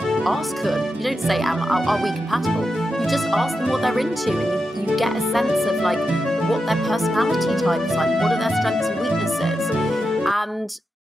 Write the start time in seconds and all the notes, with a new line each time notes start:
0.00 D2 A2 D3 A3 D4 F#4 A4
0.17 D3 A3 D4 F#4 B4
0.32 D3 A3 D4 F#4 A4
0.49 D3 A3 D4 F#4 C#5
0.62 D2 A2 D3 A3 D4 F#4 D5
0.78 D3 A3 D4 F#4
0.94 D3 A3 D4 F#4
1.10 D3 A3 D4 F#4
1.22 E2 B2 E3 B3 D4 G4 D5
1.39 E3 B3 D4 G4 E5
1.52 E3 B3 D4 G4
1.56 D5
1.69 E3 B3 D4 G4
1.73 F#5
1.83 E2 B2 E3 B3 D4 G4 G5
1.99 E3 B3 D4 G4
2.13 E3 B3 D4 G4
2.30 E3 B3 D4 G4
2.44 A2 E3 A3 C#4 E4 A4
2.60 A3 C#4 E4 B4
2.74 E3 A3 C#4 E4 A4
2.90 A3 C#4 E4 C#5
3.04 A2 E3 A3 C#4 E4 E5
3.20 A3 C#4 E4
3.33 E3 A3 C#4 E4 F#5
3.50 A3 C#4 E4 E5
3.59 C#5
3.65 D2 A2 D3 A3 D4 F#4 D5
3.81 D3 A3 D4 F#4 A4
3.94 D3 A3 D4 F#4 B4
4.10 A3 D4 F#4 B4
4.15 D3 A4
4.26 D2 A2 D3 A3 D4 F#4 D5
4.41 D3 A3 D4 F#4
4.57 D3 A3 D4 F#4
4.74 D3 A3 D4 F#4
4.87 D2 A2 D3 A3 D4 F#4 A4
5.04 D3 A3 D4 F#4 B4
5.17 D3 A3 D4 F#4 A4
5.33 D3 A3 D4 F#4 C#5
5.48 D2 A2 D3 A3 D4 F#4 D5
5.63 D3 A3 D4 F#4
5.77 D3 A3 D4 F#4 E5
5.93 D3 A3 D4 F#4 D5
6.08 C#3 E3 A3 C#4 E4 E5
6.25 A3 C#4 E4 C#5
6.38 E3 A3 C#4 E4 A4
6.56 A3 C#4 E4 B4
6.69 C#3 E3 A3 C#4 E4 C#5
6.85 A3 C#4 E4 B4
6.98 E3 A3 C#4 E4 A4
7.15 A3 C#4 E4 A4
7.30 B2 E3 G3 B3 E4 B4
7.46 G3 B3 E4 C#5
7.60 E3 G3 B3 E4 B4
7.76 G3 B3 E4 D5
7.89 B2 E3 G3 B3 E4 E5
8.06 G3 B3 E4
8.19 E3 G3 B3 E4 F#5
8.35 G3 B3 E4 E5
8.49 A2 D3 A3 D4 E4 F#5
8.65 A3 D4 E4 E5
8.79 D3 A3 D4 E4 C#5
8.95 A3 D4 E4 D5
9.09 A2 E3 A3 C#4 E4 E5
9.25 A3 C#4 E4 D5
9.30 D5
9.40 E3 A3 C#4 E4 C#5
9.56 A3 C#4 E4 C#5
9.69 D2 A2 D3 A3 D4 F#4 A4
9.87 D3 A3 D4 F#4 B4
10.01 D3 A3 D4 F#4 A4
10.18 D3 A3 D4 F#4 C#5